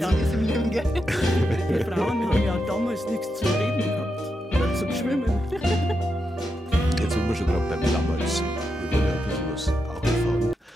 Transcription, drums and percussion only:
0.11 kick medium
0.11 closed hi-hat medium
0.48 closed hi-hat soft
0.84 kick medium
0.84 closed hi-hat soft
1.21 snare medium
1.21 closed hi-hat medium
1.59 closed hi-hat soft
1.96 closed hi-hat soft
2.33 kick medium
2.33 closed hi-hat medium
2.70 closed hi-hat medium
3.07 closed hi-hat medium
3.43 snare medium
3.43 closed hi-hat medium
3.80 closed hi-hat medium
4.18 closed hi-hat medium
4.53 kick medium
4.53 closed hi-hat medium
4.91 closed hi-hat medium
5.27 kick medium
5.27 closed hi-hat medium
5.64 snare medium
5.64 closed hi-hat medium
6.01 closed hi-hat soft
6.38 snare soft
6.38 closed hi-hat medium
6.73 kick medium
6.73 closed hi-hat medium
7.10 closed hi-hat medium
7.47 kick medium
7.47 closed hi-hat soft
7.84 snare loud
7.84 closed hi-hat medium
8.21 closed hi-hat medium
8.58 snare soft
8.58 closed hi-hat medium
8.94 kick medium
8.94 closed hi-hat medium
9.30 closed hi-hat soft
9.67 kick medium
9.67 closed hi-hat medium
10.04 snare loud
10.04 closed hi-hat medium
10.41 closed hi-hat medium

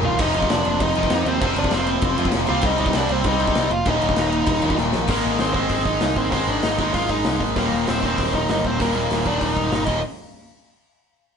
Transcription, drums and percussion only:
0.03 floor tom loud
0.19 kick loud
0.19 splash medium
0.19 crash medium
0.34 crash medium
0.42 kick medium
0.50 snare loud
0.50 crash medium
0.65 crash medium
0.80 kick loud
0.80 crash medium
0.95 crash medium
1.03 kick loud
1.10 snare loud
1.10 crash medium
1.26 crash medium
1.41 kick loud
1.41 crash medium
1.56 crash medium
1.64 kick medium
1.71 snare loud
1.71 crash medium
1.87 crash medium
2.02 kick loud
2.02 crash medium
2.18 crash medium
2.25 kick medium
2.32 snare loud
2.32 crash medium
2.47 crash medium
2.61 kick loud
2.61 crash loud
2.78 crash medium
2.86 kick medium
2.93 snare loud
2.93 crash medium
3.09 crash medium
3.24 kick loud
3.24 crash medium
3.40 crash medium
3.47 kick loud
3.55 snare loud
3.55 crash medium
3.71 crash medium
3.85 kick loud
3.85 crash medium
4.02 crash medium
4.09 kick loud
4.16 snare loud
4.16 crash medium
4.32 crash medium
4.46 kick loud
4.46 crash medium
4.62 crash medium
4.70 kick medium
4.77 snare medium
4.93 snare loud
5.08 kick loud
5.08 crash loud
5.39 snare loud
5.39 open hi-hat soft
5.54 kick medium
5.69 kick medium
5.69 open hi-hat medium
5.86 kick medium
6.00 snare loud
6.00 open hi-hat medium
6.16 kick medium
6.32 kick medium
6.32 open hi-hat medium
6.63 snare loud
6.63 open hi-hat medium
6.79 kick medium
6.94 kick loud
6.94 open hi-hat medium
7.09 kick medium
7.24 snare loud
7.24 open hi-hat medium
7.41 kick medium
7.56 kick loud
7.56 open hi-hat medium
7.87 snare loud
7.87 open hi-hat medium
8.03 kick medium
8.18 kick medium
8.18 open hi-hat medium
8.33 kick medium
8.49 snare loud
8.49 open hi-hat medium
8.65 kick medium
8.80 kick medium
8.80 open hi-hat medium
9.11 snare medium
9.11 open hi-hat medium
9.26 kick medium
9.41 kick medium
9.41 open hi-hat medium
9.57 kick medium
9.72 snare loud
9.72 open hi-hat medium
9.86 kick medium
9.86 crash medium

